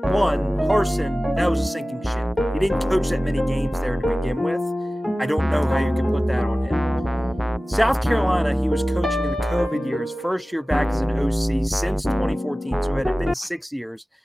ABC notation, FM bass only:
X:1
M:4/4
L:1/16
Q:"Swing 16ths" 1/4=90
K:Cm
V:1 name="FM bass" clef=bass
G,,,6 F,,,2 C,,2 z2 B,,,2 G,,,2 | F,,,6 F,,,2 F,,,2 z6 | D,,6 C,,2 _D,,2 _C,,2 B,,, z A,,, B,,, | C,,6 B,,,2 B,,,2 z6 |
=A,,,6 G,,,2 _A,,,2 z2 _G,,,2 F,,,2 |]